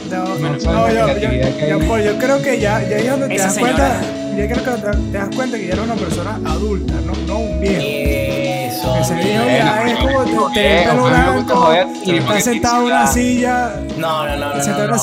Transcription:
0.00 0.61 B3 medium
0.09 0.61 B3 medium
0.09 0.62 D#4 medium
0.13 0.63 E4 medium
0.26 0.68 B4 medium
0.26 open hi-hat medium
0.61 1.23 C#2 medium
0.61 6.84 C#3 medium
0.61 1.76 A3 medium
0.61 kick loud
0.61 open hi-hat medium
0.66 6.85 A3 medium
0.66 1.79 C#4 medium
0.66 1.02 C#5 loud
0.70 1.81 E4 loud
0.89 snare soft
1.03 open hi-hat medium
1.07 1.86 D#5 loud
1.27 1.41 C#2 medium
1.43 snare loud
1.43 open hi-hat medium
1.78 3.71 A3 medium
1.78 kick medium
1.82 2.02 C#2 medium
1.82 3.73 C#4 medium
1.82 2.24 E5 loud
1.82 open hi-hat medium
1.87 3.75 E4 medium
2.06 snare soft
2.21 2.66 C#5 loud
2.21 open hi-hat medium
2.60 2.80 B1 loud
2.60 open hi-hat medium
2.65 2.75 D#5 medium
2.76 2.85 C#5 medium
2.86 2.93 B4 medium
2.94 3.00 C#5 medium
2.99 snare loud
2.99 open hi-hat medium
3.04 3.82 D#5 loud
3.38 open hi-hat medium
3.63 snare soft
3.75 3.98 A3 medium
3.75 3.99 C#4 medium
3.75 kick loud
3.75 open hi-hat medium
3.79 4.00 F#4 loud
3.79 4.92 E5 loud
4.01 snare medium
4.15 open hi-hat medium
4.39 4.53 C#2 medium
4.54 snare loud
4.54 open hi-hat medium
4.77 closed hi-hat soft
4.89 6.26 A3 medium
4.89 open hi-hat medium
4.93 5.14 C#2 medium
4.93 6.28 C#4 medium
4.93 kick medium
4.98 6.30 E4 medium
5.32 open hi-hat loud
5.71 6.07 E2 loud
5.71 snare medium
5.71 open hi-hat medium
5.96 snare medium
6.10 6.46 G#1 medium
6.10 snare loud
6.10 open hi-hat medium
6.32 6.84 A3 medium
6.32 6.85 C#4 medium
6.37 6.86 F#4 medium
6.49 6.85 C#2 loud
6.49 open hi-hat medium
6.84 14.87 E3 medium
6.84 7.99 B3 medium
6.88 7.46 C#2 loud
6.88 13.08 B3 medium
6.88 8.01 D#4 medium
6.88 14.87 E4 medium
6.88 kick loud
6.88 open hi-hat medium
6.93 8.04 E4 loud
7.12 snare soft
7.27 8.41 D#5 loud
7.27 open hi-hat medium
7.51 7.65 C#2 medium
7.66 snare loud
7.66 open hi-hat medium
8.01 8.26 C#2 medium
8.01 9.94 B3 medium
8.01 kick medium
8.06 9.97 D#4 medium
8.06 open hi-hat medium
8.10 9.99 E4 medium
8.30 snare soft
8.44 8.80 F#5 loud
8.44 open hi-hat medium
8.79 8.84 A5 medium
8.79 open hi-hat medium
8.84 9.04 B1 loud
8.84 9.64 G#5 loud
9.22 snare loud
9.22 open hi-hat medium
9.61 10.02 A5 medium
9.61 open hi-hat medium
9.87 snare soft
9.99 10.22 B3 medium
9.99 10.23 D#4 medium
9.99 12.82 G#5 loud
9.99 kick loud
9.99 open hi-hat medium
10.03 10.24 E4 loud
10.25 snare medium
10.39 open hi-hat medium
10.63 10.77 C#2 medium
10.77 snare loud
10.77 open hi-hat medium
11.02 closed hi-hat soft
11.13 12.49 B3 medium
11.13 open hi-hat medium
11.17 11.38 C#2 medium
11.17 12.52 D#4 medium
11.17 kick medium
11.21 12.54 E4 medium
11.56 open hi-hat medium
11.95 open hi-hat medium
12.19 snare medium
12.33 snare loud
12.33 open hi-hat medium
12.55 13.07 B3 medium
12.55 13.08 D#4 medium
12.60 13.09 E4 medium
12.72 13.14 B4 medium
12.72 open hi-hat medium
13.08 13.70 C#2 medium
13.08 14.23 A3 loud
13.08 kick loud
13.08 open hi-hat medium
13.12 14.87 C#3 medium
13.12 14.87 A3 medium
13.12 14.25 C#4 medium
13.12 14.87 E4 medium
13.12 13.49 C#5 loud
13.17 14.27 E4 loud
13.37 snare soft
13.51 14.32 D#5 loud
13.51 open hi-hat medium
13.75 13.88 C#2 loud
13.89 snare loud
13.89 open hi-hat medium
14.25 14.87 A3 medium
14.29 14.49 C#2 medium
14.29 14.87 C#4 medium
14.29 14.48 C#5 medium
14.29 kick medium
14.29 open hi-hat medium
14.33 14.87 E4 medium
14.54 snare soft
14.68 14.87 C#5 medium
14.68 open hi-hat medium

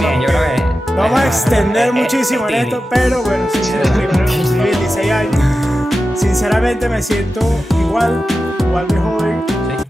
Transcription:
0.00 0.19 E2 loud
0.00 0.57 B4 loud
0.28 0.49 E2 loud
0.28 kick medium
0.28 open hi-hat medium
0.57 0.79 E2 loud
0.57 0.71 B4 loud
0.57 kick loud
0.57 closed hi-hat medium
0.87 1.08 E2 medium
0.87 1.43 A4 loud
0.87 closed hi-hat medium
1.17 1.38 E2 loud
1.17 snare loud
1.17 clap loud
1.17 closed hi-hat medium
1.46 1.67 E2 loud
1.46 1.78 A4 loud
1.46 kick medium
1.46 closed hi-hat medium
1.76 2.65 B4 loud
2.95 3.16 B1 loud
2.95 3.09 F#4 loud
2.95 kick loud
2.95 closed hi-hat medium
2.95 crash loud
3.25 3.46 B1 loud
3.25 3.86 A4 loud
3.25 closed hi-hat medium
3.54 3.76 B1 loud
3.54 snare loud
3.54 clap loud
3.54 closed hi-hat medium
3.84 4.05 B1 loud
3.84 4.14 G4 loud
3.84 kick loud
3.84 closed hi-hat medium
4.14 4.35 B1 loud
4.14 4.75 F#4 loud
4.14 kick loud
4.14 closed hi-hat medium
4.44 4.65 B1 loud
4.44 closed hi-hat medium
4.73 4.94 F#1 loud
4.73 5.34 E4 loud
4.73 snare loud
4.73 clap medium
4.73 closed hi-hat medium
5.03 5.24 A1 medium
5.03 open hi-hat medium
5.33 5.54 B1 loud
5.33 5.94 D4 medium
5.33 kick loud
5.33 closed hi-hat medium
5.63 5.84 B1 loud
5.63 closed hi-hat medium
5.92 6.13 B1 loud
5.92 7.11 F#4 medium
5.92 snare loud
5.92 clap loud
5.92 closed hi-hat medium
6.22 6.43 B1 loud
6.22 kick loud
6.22 closed hi-hat medium
6.52 6.73 B1 loud
6.52 kick loud
6.52 closed hi-hat medium
6.81 7.02 B1 loud
6.81 closed hi-hat medium
7.11 7.32 F#1 medium
7.11 snare loud
7.11 clap loud
7.11 closed hi-hat medium
7.41 7.62 D2 loud
7.41 kick medium
7.41 open hi-hat medium
7.71 7.91 E2 loud
7.71 8.02 E4 loud
7.71 kick loud
7.71 closed hi-hat medium
8.00 8.21 E2 medium
8.00 8.62 G4 loud
8.00 closed hi-hat medium
8.30 8.51 E2 loud
8.30 snare loud
8.30 clap loud
8.30 closed hi-hat medium
8.60 8.80 E2 loud
8.60 8.82 F#4 loud
8.60 kick loud
8.60 closed hi-hat medium
8.83 8.91 F#4 medium
8.89 9.10 E2 loud
8.89 9.51 E4 loud
8.89 kick loud
8.89 closed hi-hat medium
9.19 9.40 E2 loud
9.19 closed hi-hat medium
9.49 9.70 B1 medium
9.49 9.84 G4 loud
9.49 snare loud
9.49 clap loud
9.49 closed hi-hat medium
9.79 9.84 D2 loud
9.79 open hi-hat medium

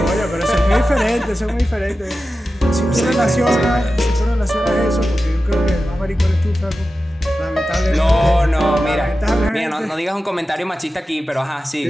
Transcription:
0.00 0.40 A#4 medium
0.06 0.53 A1 medium
0.06 cross-stick medium
0.06 hi-hat pedal medium
0.06 ride medium
0.41 0.89 D5 medium
0.41 ride soft
0.57 1.55 A#1 medium
0.57 kick soft
0.57 ride medium
1.08 hi-hat pedal soft
1.08 ride medium
1.59 2.41 D2 medium
1.59 kick soft
1.59 ride soft
2.10 cross-stick medium
2.10 hi-hat pedal medium
2.10 ride medium
2.45 2.60 D2 medium
2.45 ride soft
2.61 3.59 D#2 medium
2.61 3.40 F3 medium
2.61 3.40 G3 soft
2.61 3.41 A#3 soft
2.61 3.40 C#4 medium
2.61 kick soft
2.61 ride medium
2.96 snare medium
3.12 3.47 C#5 medium
3.12 hi-hat pedal medium
3.12 ride medium
3.47 3.62 F3 medium
3.47 3.62 G3 medium
3.47 3.62 A#3 medium
3.47 3.62 C#4 medium
3.47 3.94 D#5 medium
3.47 snare soft
3.47 ride soft
3.63 4.45 A#1 medium
3.63 kick soft
3.63 ride medium
3.98 4.46 A#4 medium
3.98 snare medium
3.98 ride medium
4.15 hi-hat pedal soft
4.48 4.97 D5 medium
4.48 muted upright bass stroke soft
4.65 5.64 A#1 medium
4.65 4.97 F3 medium
4.65 4.97 G#3 medium
4.65 4.98 C4 medium
4.65 4.98 D4 medium
4.65 kick soft
4.65 ride medium
5.01 snare soft
5.18 hi-hat pedal soft
5.18 ride medium
5.51 5.66 F3 medium
5.51 5.66 G#3 medium
5.51 5.66 C4 medium
5.51 5.66 D4 medium
5.51 ride soft
5.68 6.16 F1 medium
5.68 kick soft
5.68 ride medium
6.18 6.66 E2 medium
6.18 cross-stick medium
6.18 hi-hat pedal medium
6.18 ride medium
6.55 ride soft
6.71 7.18 D#2 medium
6.71 kick soft
6.71 ride medium
7.21 7.69 D2 medium
7.21 hi-hat pedal soft
7.21 ride medium
7.25 7.57 C#5 medium
7.56 8.04 D#5 medium
7.74 8.55 A#1 medium
7.74 kick soft
7.74 ride medium
8.09 8.57 A#4 medium
8.09 kick medium
8.09 ride medium
8.25 hi-hat pedal soft
8.58 8.73 F3 medium
8.58 8.73 G#3 medium
8.58 8.73 C4 medium
8.58 8.74 D4 medium
8.58 8.60 C#5 soft
8.58 muted upright bass stroke soft
8.58 ride soft
8.62 9.08 D5 medium
8.76 9.49 A#1 medium
8.76 kick soft
8.76 ride medium
9.27 9.49 F3 medium
9.27 9.49 G#3 medium
9.27 9.49 C4 medium
9.27 9.49 D4 medium
9.27 hi-hat pedal soft
9.27 ride medium

